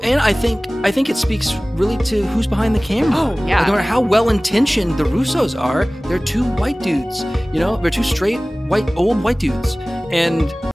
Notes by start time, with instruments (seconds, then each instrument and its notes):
0.09 upright bass F#1
0.30 clean electric guitar A#3 D#4 F#4, upright piano D#4 F#4 A#4, tonewheel organ F4, closed hi-hat, tambourine
0.46 upright bass G#1, tonewheel organ F#4, kick, cross-stick
0.69 clean electric guitar A#3 D#4 F#4, upright piano D#4 F#4 A#4, closed hi-hat, tambourine
0.86 upright bass A#1, tonewheel organ D#4
1.06 clean electric guitar A#3 D#4 F#4, upright piano D#4 F#4 A#4, closed hi-hat, tambourine
1.23 upright bass C2, kick, cross-stick
1.45 upright bass G1, clean electric guitar A#3 D#4 F#4, tonewheel organ C#4, upright piano D#4 F#4 A#4, closed hi-hat, tambourine
1.62 upright bass G#1, tonewheel organ C4
1.83 clean electric guitar G#3 C4 F#4, upright piano C4 F#4 G#4, closed hi-hat, tambourine
2.00 upright bass A#1, kick, cross-stick
2.22 clean electric guitar G#3 C4 F#4, upright piano C4 F#4 G#4, closed hi-hat, tambourine
2.39 upright bass C2
2.59 clean electric guitar G#3 C4 F#4, upright piano C4 F#4 G#4, closed hi-hat, tambourine
2.77 upright bass G#1, kick, snare
2.90 snare
2.98 upright bass F1, clean electric guitar G#3 C4 F#4, upright piano C4 F#4 G#4, snare, tambourine
3.15 upright bass F#1, tonewheel organ G#4
3.36 clean electric guitar A#3 C#4 F#4, upright piano C#4 F#4 A#4, tonewheel organ F#4, closed hi-hat, tambourine
3.52 upright bass A#1, kick, cross-stick
3.74 clean electric guitar A#3 C#4 F#4, upright piano C#4 F#4 A#4, tonewheel organ F4, closed hi-hat, tambourine
3.92 upright bass F#1, upright piano F#4 A#4, tonewheel organ F#4
4.12 clean electric guitar A#3 C#4 F#4, upright piano C#4 F#4 A#4, closed hi-hat, tambourine
4.29 upright bass A#1, kick, cross-stick
4.51 upright bass G1, clean electric guitar A#3 C#4 F#4, upright piano C#4 F#4 A#4, tonewheel organ F#4, closed hi-hat, tambourine
4.67 upright bass G#1, tonewheel organ D#4
4.89 clean electric guitar C4 D#4 G#4, upright piano D#4 G#4 C5, closed hi-hat, tambourine
5.05 upright bass C2, tonewheel organ C4, kick, cross-stick
5.27 clean electric guitar C4 D#4 G#4, upright piano D#4 G#4 C5, closed hi-hat, tambourine
5.44 upright bass D#2, upright piano G#4 C5
5.65 clean electric guitar C4 D#4 G#4, upright piano D#4 G#4 C5, closed hi-hat, tambourine
5.82 upright bass C#2, kick, cross-stick
6.04 upright bass F1, clean electric guitar C4 D#4 G#4, upright piano D#4 G#4 C5, closed hi-hat, tambourine
6.20 upright bass F#1, tonewheel organ G#4
6.41 clean electric guitar A#3 C#4 F#4, upright piano F#4 A#4 C#5, tonewheel organ F#4, closed hi-hat, tambourine
6.57 upright bass A#1, kick, cross-stick
6.80 clean electric guitar A#3 C#4 F#4, tonewheel organ F4, upright piano F#4 A#4 C#5, closed hi-hat, tambourine
6.97 upright bass G#1, tonewheel organ F#4, upright piano A#4 C#5
7.17 clean electric guitar A#3 C#4 F#4, upright piano F#4 A#4 C#5, closed hi-hat, tambourine
7.34 upright bass F#1, kick, cross-stick
7.57 upright bass G1, clean electric guitar A#3 C#4 F#4, upright piano F#4 A#4 C#5, tonewheel organ G#4, closed hi-hat, tambourine
7.74 upright bass G#1, tonewheel organ F4
7.94 clean electric guitar C4 D#4 G#4, upright piano D#4 G#4 C5, closed hi-hat, tambourine
8.11 upright bass A#1, tonewheel organ D#4, kick, cross-stick
8.33 clean electric guitar C4 D#4 G#4, upright piano D#4 G#4 C5, closed hi-hat, tambourine
8.50 upright bass C2, upright piano G#4 C5
8.70 clean electric guitar C4 D#4 G#4, upright piano D#4 G#4 C5, closed hi-hat, tambourine
8.88 upright bass A#1, kick, cross-stick
9.09 clean electric guitar C4 D#4 G#4, upright piano D#4 G#4 C5, closed hi-hat, tambourine
9.27 upright bass F#1
9.47 clean electric guitar A#3 C#4 F#4, upright piano F#4 A#4 C#5, closed hi-hat, tambourine
9.64 upright bass G#1, tonewheel organ F#4, kick, cross-stick
9.86 clean electric guitar A#3 C#4 F#4, upright piano F#4 A#4 C#5, closed hi-hat, tambourine
10.03 upright bass C#2, upright piano A#4 C#5, tonewheel organ A#4
10.23 clean electric guitar A#3 C#4 F#4, upright piano F#4 A#4 C#5, closed hi-hat, tambourine
10.40 upright bass A#1, tonewheel organ C#5, kick, cross-stick
10.62 upright bass G1, clean electric guitar A#3 C#4 F#4, upright piano F#4 A#4 C#5, open hi-hat, tambourine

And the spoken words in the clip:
and I think I think it speaks really to who's behind the camera. Oh, yeah. Like, no matter how well intentioned the Russos are, they're two white dudes. You know, they're two straight white old white dudes, and